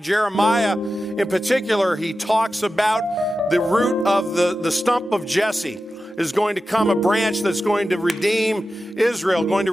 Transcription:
0, 0, Header, 1, 3, 480
1, 0, Start_track
1, 0, Tempo, 857143
1, 214, Time_signature, 4, 2, 24, 8
1, 5412, End_track
2, 0, Start_track
2, 0, Title_t, "Tine electric piano"
2, 0, Program_c, 0, 4
2, 194, Note_on_c, 0, 56, 64
2, 210, Note_on_c, 0, 63, 57
2, 225, Note_on_c, 0, 67, 58
2, 239, Note_on_c, 0, 72, 70
2, 319, Control_c, 0, 64, 127
2, 1404, Note_off_c, 0, 72, 0
2, 1657, Note_on_c, 0, 77, 58
2, 1769, Note_off_c, 0, 77, 0
2, 1777, Note_on_c, 0, 75, 65
2, 1889, Note_off_c, 0, 75, 0
2, 1898, Note_on_c, 0, 74, 64
2, 2010, Note_off_c, 0, 74, 0
2, 2017, Note_on_c, 0, 72, 62
2, 2102, Note_off_c, 0, 56, 0
2, 2110, Note_off_c, 0, 63, 0
2, 2115, Note_on_c, 0, 57, 61
2, 2117, Note_off_c, 0, 67, 0
2, 2130, Note_on_c, 0, 63, 60
2, 2141, Control_c, 0, 64, 0
2, 2146, Note_on_c, 0, 65, 63
2, 2154, Note_off_c, 0, 72, 0
2, 2161, Note_on_c, 0, 72, 71
2, 2226, Control_c, 0, 64, 127
2, 3782, Note_off_c, 0, 57, 0
2, 3789, Note_off_c, 0, 63, 0
2, 3795, Note_on_c, 0, 56, 64
2, 3797, Note_off_c, 0, 65, 0
2, 3805, Note_off_c, 0, 72, 0
2, 3809, Note_on_c, 0, 63, 58
2, 3821, Control_c, 0, 64, 0
2, 3824, Note_on_c, 0, 65, 64
2, 3840, Note_on_c, 0, 70, 74
2, 3921, Control_c, 0, 64, 127
2, 5222, Note_off_c, 0, 56, 0
2, 5229, Note_off_c, 0, 63, 0
2, 5237, Note_off_c, 0, 65, 0
2, 5244, Note_off_c, 0, 70, 0
2, 5247, Note_on_c, 0, 56, 50
2, 5255, Note_on_c, 0, 63, 47
2, 5263, Note_on_c, 0, 65, 45
2, 5270, Note_on_c, 0, 70, 55
2, 5412, Note_off_c, 0, 56, 0
2, 5412, Note_off_c, 0, 63, 0
2, 5412, Note_off_c, 0, 65, 0
2, 5412, Note_off_c, 0, 70, 0
2, 5412, End_track
3, 0, Start_track
3, 0, Title_t, "Drums"
3, 4536, Note_on_c, 9, 26, 99
3, 4592, Note_off_c, 9, 26, 0
3, 5412, End_track
0, 0, End_of_file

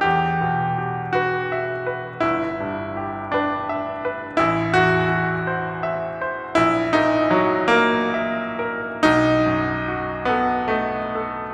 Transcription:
0, 0, Header, 1, 2, 480
1, 0, Start_track
1, 0, Tempo, 724638
1, 35, Time_signature, 6, 3, 24, 8
1, 3874, Tempo, 745342
1, 4834, Tempo, 792602
1, 5314, Tempo, 902256
1, 5794, Tempo, 836820
1, 6754, Tempo, 890208
1, 7200, End_track
2, 0, Start_track
2, 0, Title_t, "Grand piano"
2, 0, Program_c, 0, 0
2, 0, Control_c, 0, 64, 127
2, 7, Note_on_c, 0, 67, 79
2, 26, Note_on_c, 0, 40, 50
2, 47, Control_c, 0, 64, 0
2, 139, Control_c, 0, 64, 127
2, 272, Note_on_c, 0, 47, 39
2, 509, Note_off_c, 0, 67, 0
2, 519, Note_on_c, 0, 67, 34
2, 668, Note_off_c, 0, 47, 0
2, 746, Note_on_c, 0, 66, 79
2, 760, Note_on_c, 0, 71, 40
2, 908, Note_off_c, 0, 67, 0
2, 1007, Note_on_c, 0, 76, 41
2, 1140, Note_off_c, 0, 71, 0
2, 1235, Note_on_c, 0, 71, 42
2, 1383, Note_off_c, 0, 76, 0
2, 1447, Note_off_c, 0, 40, 0
2, 1460, Note_on_c, 0, 64, 79
2, 1467, Note_off_c, 0, 66, 0
2, 1477, Note_off_c, 0, 71, 0
2, 1478, Note_on_c, 0, 31, 52
2, 1490, Control_c, 0, 64, 0
2, 1589, Control_c, 0, 64, 127
2, 1723, Note_on_c, 0, 43, 41
2, 1966, Note_on_c, 0, 67, 37
2, 2114, Note_off_c, 0, 43, 0
2, 2196, Note_on_c, 0, 62, 70
2, 2200, Note_off_c, 0, 64, 0
2, 2212, Note_on_c, 0, 71, 45
2, 2350, Note_off_c, 0, 67, 0
2, 2438, Note_off_c, 0, 62, 0
2, 2447, Note_on_c, 0, 76, 45
2, 2586, Note_off_c, 0, 71, 0
2, 2681, Note_on_c, 0, 71, 43
2, 2821, Note_off_c, 0, 76, 0
2, 2888, Note_off_c, 0, 31, 0
2, 2894, Note_on_c, 0, 64, 88
2, 2910, Note_on_c, 0, 33, 59
2, 2917, Note_off_c, 0, 71, 0
2, 2928, Control_c, 0, 64, 0
2, 3019, Control_c, 0, 64, 127
2, 3137, Note_on_c, 0, 66, 94
2, 3143, Note_off_c, 0, 64, 0
2, 3150, Note_on_c, 0, 40, 45
2, 3369, Note_off_c, 0, 66, 0
2, 3379, Note_on_c, 0, 66, 43
2, 3532, Note_off_c, 0, 40, 0
2, 3624, Note_on_c, 0, 72, 49
2, 3770, Note_off_c, 0, 66, 0
2, 3862, Note_on_c, 0, 76, 50
2, 4013, Note_off_c, 0, 72, 0
2, 4110, Note_on_c, 0, 72, 50
2, 4249, Note_off_c, 0, 76, 0
2, 4321, Note_off_c, 0, 33, 0
2, 4326, Note_on_c, 0, 64, 98
2, 4339, Note_on_c, 0, 34, 60
2, 4349, Note_off_c, 0, 72, 0
2, 4359, Control_c, 0, 64, 0
2, 4474, Control_c, 0, 64, 127
2, 4569, Note_on_c, 0, 63, 96
2, 4579, Note_off_c, 0, 64, 0
2, 4582, Note_on_c, 0, 46, 47
2, 4812, Note_on_c, 0, 54, 75
2, 4823, Note_off_c, 0, 63, 0
2, 4829, Note_on_c, 0, 66, 47
2, 4968, Note_off_c, 0, 46, 0
2, 5039, Note_on_c, 0, 58, 96
2, 5055, Note_off_c, 0, 54, 0
2, 5057, Note_on_c, 0, 70, 50
2, 5209, Note_off_c, 0, 66, 0
2, 5318, Note_on_c, 0, 76, 51
2, 5453, Note_off_c, 0, 70, 0
2, 5557, Note_on_c, 0, 70, 52
2, 5702, Note_off_c, 0, 76, 0
2, 5769, Note_off_c, 0, 34, 0
2, 5782, Note_off_c, 0, 58, 0
2, 5791, Note_on_c, 0, 63, 103
2, 5795, Note_off_c, 0, 70, 0
2, 5803, Note_on_c, 0, 35, 65
2, 5807, Control_c, 0, 64, 0
2, 5906, Control_c, 0, 64, 127
2, 6039, Note_on_c, 0, 42, 46
2, 6280, Note_on_c, 0, 66, 42
2, 6413, Note_off_c, 0, 42, 0
2, 6494, Note_on_c, 0, 59, 83
2, 6506, Note_off_c, 0, 63, 0
2, 6510, Note_on_c, 0, 69, 48
2, 6659, Note_off_c, 0, 66, 0
2, 6736, Note_on_c, 0, 57, 78
2, 6746, Note_off_c, 0, 59, 0
2, 6750, Note_on_c, 0, 75, 42
2, 6897, Note_off_c, 0, 69, 0
2, 6994, Note_on_c, 0, 69, 41
2, 7134, Note_off_c, 0, 75, 0
2, 7200, Note_off_c, 0, 35, 0
2, 7200, Note_off_c, 0, 57, 0
2, 7200, Note_off_c, 0, 69, 0
2, 7200, End_track
0, 0, End_of_file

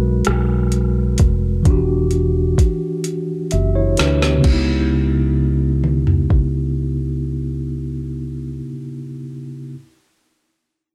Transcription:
0, 0, Header, 1, 4, 480
1, 0, Start_track
1, 0, Key_signature, 4, "minor"
1, 0, Tempo, 930233
1, 852, Time_signature, 6, 3, 24, 8
1, 5648, End_track
2, 0, Start_track
2, 0, Title_t, "Tine electric piano"
2, 0, Program_c, 0, 4
2, 0, Control_c, 0, 64, 127
2, 0, Note_on_c, 0, 56, 75
2, 0, Note_on_c, 0, 66, 65
2, 0, Note_on_c, 0, 70, 60
2, 0, Note_on_c, 0, 71, 80
2, 826, Note_off_c, 0, 56, 0
2, 832, Note_off_c, 0, 66, 0
2, 839, Note_off_c, 0, 70, 0
2, 840, Note_on_c, 0, 52, 65
2, 846, Note_off_c, 0, 71, 0
2, 853, Note_on_c, 0, 62, 58
2, 858, Control_c, 0, 64, 0
2, 865, Note_on_c, 0, 66, 58
2, 880, Note_on_c, 0, 67, 70
2, 961, Control_c, 0, 64, 127
2, 1558, Note_off_c, 0, 62, 0
2, 1565, Note_off_c, 0, 66, 0
2, 1572, Note_off_c, 0, 67, 0
2, 1816, Note_on_c, 0, 76, 49
2, 1819, Note_on_c, 0, 67, 36
2, 1928, Note_off_c, 0, 76, 0
2, 1930, Note_off_c, 0, 67, 0
2, 1937, Note_on_c, 0, 73, 58
2, 1940, Note_on_c, 0, 64, 52
2, 2049, Note_off_c, 0, 73, 0
2, 2050, Note_off_c, 0, 64, 0
2, 2056, Note_on_c, 0, 71, 54
2, 2058, Note_on_c, 0, 62, 46
2, 2168, Note_off_c, 0, 71, 0
2, 2169, Note_off_c, 0, 62, 0
2, 2177, Note_on_c, 0, 67, 49
2, 2181, Note_on_c, 0, 59, 41
2, 2255, Note_on_c, 0, 49, 66
2, 2265, Note_off_c, 0, 52, 0
2, 2275, Note_off_c, 0, 59, 0
2, 2281, Note_on_c, 0, 59, 56
2, 2300, Control_c, 0, 64, 0
2, 2309, Note_on_c, 0, 63, 55
2, 2335, Note_on_c, 0, 64, 71
2, 2403, Note_off_c, 0, 67, 0
2, 2404, Control_c, 0, 64, 127
2, 4393, Note_off_c, 0, 49, 0
2, 4420, Note_off_c, 0, 59, 0
2, 4447, Note_off_c, 0, 63, 0
2, 4474, Note_off_c, 0, 64, 0
2, 5029, Control_c, 0, 64, 0
2, 5648, End_track
3, 0, Start_track
3, 0, Title_t, "Fretless electric bass"
3, 0, Program_c, 1, 35
3, 0, Note_on_c, 1, 35, 73
3, 114, Note_off_c, 1, 35, 0
3, 143, Note_on_c, 1, 35, 83
3, 597, Note_off_c, 1, 35, 0
3, 622, Note_on_c, 1, 29, 68
3, 837, Note_off_c, 1, 29, 0
3, 859, Note_on_c, 1, 28, 99
3, 1315, Note_off_c, 1, 28, 0
3, 1822, Note_on_c, 1, 30, 69
3, 2037, Note_off_c, 1, 30, 0
3, 2062, Note_on_c, 1, 38, 73
3, 2277, Note_off_c, 1, 38, 0
3, 2297, Note_on_c, 1, 37, 79
3, 4435, Note_off_c, 1, 37, 0
3, 5648, End_track
4, 0, Start_track
4, 0, Title_t, "Drums"
4, 127, Note_on_c, 9, 42, 53
4, 138, Note_on_c, 9, 37, 93
4, 179, Note_off_c, 9, 42, 0
4, 190, Note_off_c, 9, 37, 0
4, 370, Note_on_c, 9, 42, 42
4, 422, Note_off_c, 9, 42, 0
4, 608, Note_on_c, 9, 42, 59
4, 617, Note_on_c, 9, 36, 71
4, 660, Note_off_c, 9, 42, 0
4, 669, Note_off_c, 9, 36, 0
4, 853, Note_on_c, 9, 42, 57
4, 854, Note_on_c, 9, 36, 91
4, 905, Note_off_c, 9, 36, 0
4, 905, Note_off_c, 9, 42, 0
4, 1087, Note_on_c, 9, 42, 36
4, 1139, Note_off_c, 9, 42, 0
4, 1332, Note_on_c, 9, 36, 76
4, 1335, Note_on_c, 9, 42, 63
4, 1383, Note_off_c, 9, 36, 0
4, 1387, Note_off_c, 9, 42, 0
4, 1569, Note_on_c, 9, 42, 50
4, 1621, Note_off_c, 9, 42, 0
4, 1810, Note_on_c, 9, 42, 44
4, 1862, Note_off_c, 9, 42, 0
4, 2050, Note_on_c, 9, 42, 60
4, 2061, Note_on_c, 9, 38, 73
4, 2101, Note_off_c, 9, 42, 0
4, 2113, Note_off_c, 9, 38, 0
4, 2179, Note_on_c, 9, 38, 66
4, 2231, Note_off_c, 9, 38, 0
4, 2291, Note_on_c, 9, 49, 67
4, 2292, Note_on_c, 9, 36, 80
4, 2343, Note_off_c, 9, 49, 0
4, 2344, Note_off_c, 9, 36, 0
4, 3011, Note_on_c, 9, 47, 46
4, 3063, Note_off_c, 9, 47, 0
4, 3132, Note_on_c, 9, 43, 60
4, 3184, Note_off_c, 9, 43, 0
4, 3253, Note_on_c, 9, 36, 66
4, 3304, Note_off_c, 9, 36, 0
4, 5648, End_track
0, 0, End_of_file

